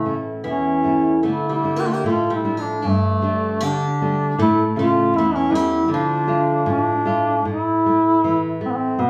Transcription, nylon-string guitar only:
0.00 0.44 A2 medium
0.05 0.69 A3 soft
0.05 0.70 C#4 soft
0.05 0.70 E4 soft
0.44 1.22 E2 soft
0.83 1.16 A3 soft
0.83 1.16 C#4 soft
0.83 1.17 E4 soft
1.25 2.03 D3 medium
1.64 2.29 A3 soft
1.64 2.29 D4 soft
1.64 2.29 E4 soft
2.04 2.82 A2 medium
2.45 2.77 A3 soft
2.45 2.76 D4 soft
2.45 2.77 E4 soft
2.84 3.60 G2 medium
3.22 3.84 G3 soft
3.22 3.85 A3 soft
3.22 3.85 D4 soft
3.62 4.37 D3 medium
4.01 4.32 G3 soft
4.01 4.32 A3 soft
4.01 4.32 D4 medium
4.38 5.12 A2 medium
4.76 5.13 C#3 soft
4.76 5.36 A3 soft
4.76 5.37 C#4 medium
5.14 5.87 E2 medium
5.50 5.81 E3 soft
5.50 5.82 A3 soft
5.50 5.82 C#4 soft
5.88 6.64 D3 medium
6.27 6.91 A3 soft
6.27 6.91 D4 soft
6.27 6.92 F4 medium
6.66 7.43 A2 medium
7.05 7.37 A3 soft
7.05 7.38 D4 soft
7.05 7.38 F4 medium
7.45 8.93 A2 medium
7.86 8.23 A3 soft
8.24 8.60 E3 medium
8.61 8.97 A3 soft
8.99 9.09 B2 medium

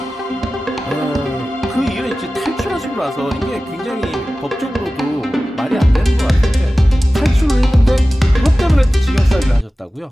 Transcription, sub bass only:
0.30 0.46 C2 medium
0.78 0.94 C2 medium
1.26 1.42 C2 medium
1.74 1.90 A#1 medium
2.22 2.38 C2 loud
2.70 2.86 C2 loud
3.18 3.34 C2 medium
3.66 3.82 A#1 medium
4.14 4.30 C2 medium
4.62 4.78 C2 loud
5.10 5.26 C2 medium
6.06 6.22 C2 loud
6.54 6.70 C2 loud
7.02 7.18 C2 medium
7.50 7.66 G1 loud
7.98 8.14 C2 loud
8.46 8.62 C2 medium
8.94 9.10 C2 medium
9.42 9.58 G1 loud

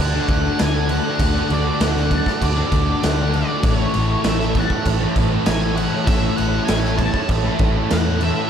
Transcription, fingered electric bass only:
0.00 0.18 D2 loud
0.29 0.48 D2 loud
0.61 0.98 D2 medium
1.19 1.39 D2 loud
1.50 1.69 D2 medium
1.80 2.19 D2 loud
2.41 2.61 D2 medium
2.72 2.91 D2 medium
3.04 3.42 D2 medium
3.63 3.83 A1 loud
3.95 4.14 A1 medium
4.24 4.63 A1 medium
4.85 5.05 A1 medium
5.17 5.36 A1 medium
5.47 5.85 A1 medium
6.07 6.27 A1 loud
6.39 6.58 A1 medium
6.69 7.07 A1 medium
7.29 7.49 A1 loud
7.60 7.79 A1 medium
7.92 8.30 E2 loud

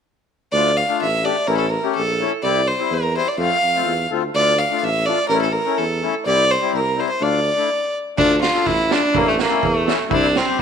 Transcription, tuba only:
0.53 0.81 D2 loud
1.01 1.30 A1 medium
1.47 1.76 A1 loud
1.96 2.25 A#1 medium
2.43 2.72 C2 medium
2.91 3.20 E2 medium
3.38 3.52 F2 loud
3.62 3.84 F2 medium
3.86 4.08 E2 medium
4.11 4.32 D2 medium
4.34 4.63 D2 loud
4.82 5.11 A1 medium
5.29 5.58 A1 loud
5.78 6.07 E2 medium
6.26 6.55 C2 loud
6.73 7.02 C2 medium
7.21 7.50 D2 loud
8.18 8.47 D2 loud
8.66 8.95 A1 medium
9.15 9.43 A1 loud
9.63 9.91 E2 medium
10.11 10.39 C2 loud
10.59 10.62 E2 loud

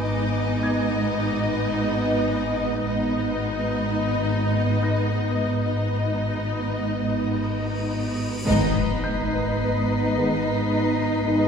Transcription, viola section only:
0.07 2.83 B3 soft
0.07 2.83 D#4 soft
2.86 5.63 B3 soft
2.86 5.63 D#4 soft
5.67 8.23 B3 soft
5.67 8.23 D#4 soft
8.46 11.23 B3 medium
11.27 11.47 B3 soft

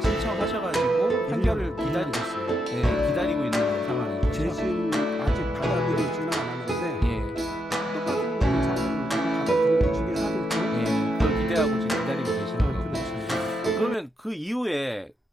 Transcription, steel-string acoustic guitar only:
0.03 0.39 F3 medium
0.03 0.39 C4 medium
0.03 0.39 E4 medium
0.03 0.37 A4 medium
0.38 0.73 C4 soft
0.38 0.74 E4 soft
0.38 0.73 A4 soft
0.73 1.78 F3 medium
0.73 1.79 C4 medium
0.73 1.78 E4 medium
0.73 1.77 A4 medium
1.78 2.13 C4 soft
1.78 2.14 E4 soft
1.78 2.13 A4 soft
2.13 2.48 F3 medium
2.13 2.49 C4 medium
2.13 2.48 E4 medium
2.13 2.47 A4 medium
2.48 2.84 C4 soft
2.48 2.84 E4 soft
2.48 2.83 A4 medium
2.83 3.18 D3 medium
2.83 3.19 F#3 medium
2.83 3.19 A3 medium
2.83 3.18 D4 medium
2.83 3.16 E4 medium
3.18 3.52 A3 soft
3.18 3.53 D4 medium
3.18 3.53 E4 soft
3.52 4.57 F#3 medium
3.52 4.58 A3 medium
3.52 4.57 D4 medium
3.52 4.57 E4 medium
4.57 4.91 A3 soft
4.57 4.92 D4 soft
4.57 4.92 E4 medium
4.92 5.27 F#3 medium
4.92 5.28 A3 medium
4.92 5.27 D4 medium
4.92 5.25 E4 medium
5.26 5.62 E3 soft
5.26 5.62 G#3 soft
5.26 5.62 B3 soft
5.26 5.62 E4 medium
5.62 5.97 E2 medium
5.62 5.98 B2 medium
5.62 5.98 E3 medium
5.62 5.97 G#3 medium
5.62 5.96 B3 medium
5.62 5.95 E4 medium
5.96 6.30 E3 soft
5.96 6.33 G#3 soft
5.96 6.32 B3 soft
5.96 6.32 E4 medium
6.31 7.38 E3 medium
6.31 7.36 B3 medium
6.31 7.35 E4 medium
7.36 7.69 E3 soft
7.36 7.70 G#3 soft
7.36 7.71 B3 soft
7.36 7.71 E4 medium
7.70 8.06 E3 medium
7.70 8.06 G#3 medium
7.70 8.06 B3 medium
7.70 8.05 E4 medium
8.06 8.40 E3 soft
8.06 8.42 B3 soft
8.06 8.41 E4 soft
8.40 8.76 E2 medium
8.40 8.76 B2 medium
8.40 8.76 E3 medium
8.40 8.77 A3 medium
8.40 8.76 C#4 medium
8.40 8.75 E4 medium
8.76 9.09 E3 soft
8.76 9.10 A3 soft
8.76 9.11 C#4 soft
8.76 9.11 E4 medium
9.10 10.17 E3 medium
9.10 10.16 A3 medium
9.10 10.15 C#4 medium
9.10 10.15 E4 medium
10.15 10.49 E3 soft
10.15 10.50 A3 soft
10.15 10.51 C#4 soft
10.15 10.50 E4 medium
10.50 10.85 E3 medium
10.50 10.85 A3 medium
10.50 10.85 C#4 medium
10.50 10.84 E4 medium
10.85 11.19 E3 soft
10.85 11.19 A3 medium
10.85 11.20 C#4 medium
10.85 11.20 E4 medium
11.20 11.55 F3 medium
11.20 11.55 A3 medium
11.20 11.55 C4 medium
11.20 11.53 E4 medium
11.55 11.89 A3 soft
11.55 11.90 C4 soft
11.55 11.90 E4 soft
11.90 12.94 F3 medium
11.90 12.96 A3 medium
11.90 12.94 C4 medium
11.90 12.93 E4 medium
12.94 13.28 A3 soft
12.94 13.29 C4 soft
12.94 13.29 E4 soft
13.29 13.64 F3 medium
13.29 13.64 A3 medium
13.29 13.64 C4 medium
13.29 13.62 E4 medium
13.64 13.94 A3 soft
13.64 13.94 C4 soft
13.64 13.94 E4 medium

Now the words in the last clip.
신청하셔가지고 판결을 기다리, 됐어요. 예, 기다리고 있는 상황인 거죠? 재심 아직 받아들이지는 않았는데 예, 똑같은 사건이니까 받아들여지게 하겠죠. 예, 그걸 기대하고 지금 기다리고 계시는 아, 거고요. 그렇죠. 그러면 그 이후에